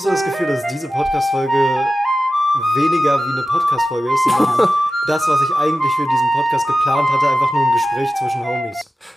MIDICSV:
0, 0, Header, 1, 2, 480
1, 0, Start_track
1, 0, Key_signature, -3, "major"
1, 0, Tempo, 571973
1, 43, Time_signature, 12, 3, 24, 8
1, 3403, Tempo, 581959
1, 7331, End_track
2, 0, Start_track
2, 0, Title_t, "Flute"
2, 0, Program_c, 0, 73
2, 28, Note_on_c, 0, 67, 93
2, 279, Note_on_c, 0, 75, 84
2, 292, Note_off_c, 0, 67, 0
2, 520, Note_off_c, 0, 75, 0
2, 524, Note_on_c, 0, 77, 84
2, 578, Note_off_c, 0, 77, 0
2, 762, Note_on_c, 0, 79, 95
2, 1232, Note_off_c, 0, 79, 0
2, 1238, Note_on_c, 0, 82, 86
2, 1481, Note_on_c, 0, 80, 90
2, 1493, Note_off_c, 0, 82, 0
2, 1719, Note_on_c, 0, 84, 83
2, 1731, Note_off_c, 0, 80, 0
2, 1937, Note_off_c, 0, 84, 0
2, 1942, Note_on_c, 0, 86, 90
2, 2182, Note_off_c, 0, 86, 0
2, 2190, Note_on_c, 0, 87, 88
2, 2670, Note_on_c, 0, 89, 89
2, 2683, Note_off_c, 0, 87, 0
2, 2910, Note_off_c, 0, 89, 0
2, 2915, Note_on_c, 0, 86, 94
2, 3153, Note_off_c, 0, 86, 0
2, 3165, Note_on_c, 0, 82, 89
2, 3219, Note_off_c, 0, 82, 0
2, 3415, Note_on_c, 0, 84, 89
2, 3653, Note_on_c, 0, 86, 100
2, 3665, Note_off_c, 0, 84, 0
2, 4108, Note_off_c, 0, 86, 0
2, 4112, Note_on_c, 0, 89, 90
2, 4343, Note_off_c, 0, 89, 0
2, 4348, Note_on_c, 0, 87, 99
2, 4585, Note_off_c, 0, 87, 0
2, 4591, Note_on_c, 0, 86, 77
2, 4827, Note_off_c, 0, 86, 0
2, 4836, Note_on_c, 0, 84, 89
2, 5060, Note_off_c, 0, 84, 0
2, 5065, Note_on_c, 0, 82, 86
2, 5545, Note_off_c, 0, 82, 0
2, 5554, Note_on_c, 0, 87, 87
2, 5791, Note_on_c, 0, 84, 96
2, 5803, Note_off_c, 0, 87, 0
2, 6271, Note_off_c, 0, 84, 0
2, 6276, Note_on_c, 0, 82, 76
2, 6518, Note_on_c, 0, 80, 82
2, 6530, Note_off_c, 0, 82, 0
2, 6758, Note_off_c, 0, 80, 0
2, 6765, Note_on_c, 0, 79, 74
2, 7016, Note_on_c, 0, 77, 73
2, 7028, Note_off_c, 0, 79, 0
2, 7249, Note_off_c, 0, 77, 0
2, 7260, Note_on_c, 0, 77, 71
2, 7331, Note_off_c, 0, 77, 0
2, 7331, End_track
0, 0, End_of_file